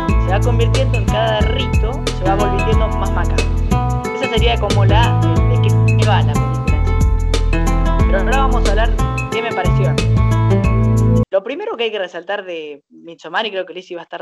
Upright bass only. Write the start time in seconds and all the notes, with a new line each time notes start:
0.08 A1
1.08 B1
1.40 E1
3.71 B1
4.37 B1
4.71 A1
5.36 A1
6.35 B1
6.68 E1
8.99 B1
9.65 C2
9.98 A1
10.64 A1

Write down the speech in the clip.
se va convirtiendo en cada rito, se va volviendo más macabro. Esa sería como la eh, de qué va la película en sí. Pero ahora vamos a hablar qué me pareció a mí. Lo primero que hay que resaltar de Midsommar, y creo que Lizzie va a estar